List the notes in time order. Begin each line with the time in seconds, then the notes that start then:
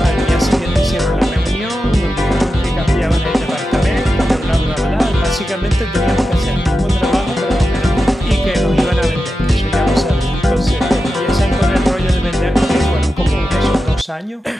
Already playing: G1 F4 G4 B4
0.04 G3, kick, closed hi-hat
0.18 snare
0.28 G1 F4 G4 F5, kick, closed hi-hat
0.42 snare
0.51 snare, closed hi-hat
0.65 F1 F3
0.75 B3 D5, kick, closed hi-hat
0.89 F3 D5
0.99 G1 F4 G4 B4, closed hi-hat
1.22 B3, snare, closed hi-hat
1.36 G1 F3, kick
1.46 G1 D4, closed hi-hat
1.59 F3
1.70 closed hi-hat
1.84 G1
1.93 G3, kick, closed hi-hat
2.17 G1 F4 G4 B4, closed hi-hat
2.30 snare
2.40 snare, closed hi-hat
2.54 F1 F3, kick
2.64 B3, closed hi-hat
2.78 F3
2.87 G1 F4 G4 B4, kick, closed hi-hat
3.02 closed hi-hat
3.11 B3, kick, closed hi-hat
3.25 G1 F3 F4 G4 B4
3.35 G1 D4, snare, closed hi-hat
3.48 F3, snare
3.57 F4 G4 B4, closed hi-hat
3.72 G1, snare
3.82 G3, kick, closed hi-hat
3.96 snare
4.05 G1 F4 G4 F5, kick, closed hi-hat
4.19 snare
4.30 snare, closed hi-hat
4.43 F1 F3
4.53 B3, kick, closed hi-hat
4.66 F3
4.77 G1 F4 G4 B4, closed hi-hat
5.00 B3, snare, closed hi-hat
5.14 F3 F4 G4 B4, kick
5.24 F1 D4 F4 G4 B4, closed hi-hat
5.37 F3
5.47 closed hi-hat
5.61 G1
5.71 G3, kick, closed hi-hat
5.95 G1 F4 G4 B4, closed hi-hat, muted conga, high conga
6.07 snare
6.18 snare, closed hi-hat, muted conga
6.31 F1 F3, kick, high conga, low conga
6.42 B3, closed hi-hat
6.55 F3, muted conga
6.65 G1 F4 G4 B4, kick, closed hi-hat
6.79 closed hi-hat, muted conga, high conga
6.89 B3, kick, closed hi-hat
7.03 G1 F3 F4 G4 B4, snare
7.13 G1 D4, snare, closed hi-hat, muted conga, high conga
7.26 F3, snare, low conga
7.37 F4 G4 B4 F5, closed hi-hat, muted conga
7.50 G1 F5, snare, high conga
7.60 G3, kick, closed hi-hat
7.74 snare, muted conga
7.84 G1 F4 G4 F5, kick, closed hi-hat, high conga
7.97 snare, muted conga
8.08 snare, closed hi-hat
8.20 F1 F3, high conga, low conga
8.31 B3 D5, kick, closed hi-hat, muted conga
8.44 F3 D5
8.54 G1 F4 G4 B4, closed hi-hat, muted conga
8.68 B4, high conga
8.78 B3 B4, snare, closed hi-hat
8.92 G1 F3 B4, kick, muted conga
9.02 G1 D4, closed hi-hat, high conga
9.15 F3, muted conga, low conga
9.25 closed hi-hat
9.39 G1, high conga
9.49 G3, kick, closed hi-hat, muted conga
9.73 G1 F4 G4 B4, closed hi-hat, muted conga, high conga
9.86 snare
9.97 snare, closed hi-hat
10.10 F1 F3, kick, muted conga, high conga, low conga
10.20 B3, closed hi-hat
10.33 F3, muted conga
10.43 G1 F4 G4 B4, kick, closed hi-hat
10.56 closed hi-hat, high conga
10.67 B3, kick, closed hi-hat, muted conga
10.80 G1 F3 F4 G4 B4, snare
10.91 G1 D4, snare, closed hi-hat, muted conga, high conga
11.04 F3, snare, low conga
11.14 F4 G4 B4, closed hi-hat
11.28 G1, snare, muted conga, high conga
11.39 G3, kick, closed hi-hat
11.51 snare, muted conga
11.61 G1 F4 G4 F5, kick, closed hi-hat, high conga
11.75 snare
11.86 snare, closed hi-hat, muted conga
11.99 F1 F3, high conga, low conga
12.09 B3, kick, closed hi-hat, muted conga
12.23 F3
12.33 G1 F4 G4 B4, closed hi-hat
12.46 muted conga, high conga
12.55 F4, snare, closed hi-hat
12.62 snare, closed hi-hat
12.69 D2 G3 F4 G4 B4, snare, closed hi-hat, muted conga
12.75 snare, closed hi-hat
12.80 D2 B3 F4 G4 B4, closed hi-hat, high conga
12.93 B3, low conga
13.03 closed hi-hat, muted conga
13.17 G1 C4, high conga
13.26 G3, kick, closed hi-hat
13.50 G1 F4 G4 B4, closed hi-hat, muted conga, high conga
13.64 snare
13.74 snare, closed hi-hat, muted conga
13.88 F1 B3, kick, high conga, low conga
13.98 B3, closed hi-hat